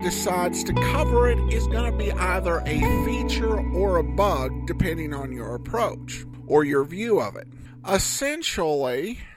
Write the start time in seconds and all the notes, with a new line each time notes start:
Already playing: E2 G3 B3 D4 F#4 A4
0.30 G4
0.39 B3 E4
0.70 B1
0.76 B4
1.25 G4
1.48 B4
1.71 C#5
1.99 D5
2.30 E5
2.55 F#5
2.66 B2
2.73 B3
2.77 B1 C#4
2.82 D4 B4
2.91 A4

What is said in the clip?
decides to cover it is going to be either a feature or a bug, depending on your approach or your view of it. Essentially,